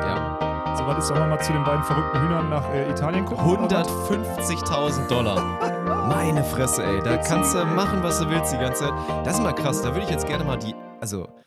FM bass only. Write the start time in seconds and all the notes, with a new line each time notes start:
0.16 D#2
0.41 D#2
0.66 D#2
0.91 D#2
1.15 D#2
1.40 D#2
1.65 D#2
1.90 D#2
2.15 D#2
2.39 F2
2.89 F2
3.14 F2
3.39 F2
3.64 F3
3.88 F2
4.13 F2
4.38 F2
4.87 F2
5.12 F2
5.37 F2
5.62 F3
5.87 F2
6.11 F2
6.36 D#2
6.86 D#2
7.10 D#2
7.35 D#2
7.60 D#3
7.85 D#2
8.10 D#2
8.34 D#2
8.84 D#2
9.09 D#2
9.34 D#2
9.58 D#3
9.83 D#2
10.08 D#2
10.33 A#1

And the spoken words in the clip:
Ja. Mhm. So, was ist, sollen wir mal zu den beiden verrückten Hühnern nach äh, Italien gucken? oder was? 150.000 Dollar. Meine Fresse, ey. Da kannst du machen, was du willst die ganze Zeit. Das ist mal krass. Da würde ich jetzt gerne mal die, also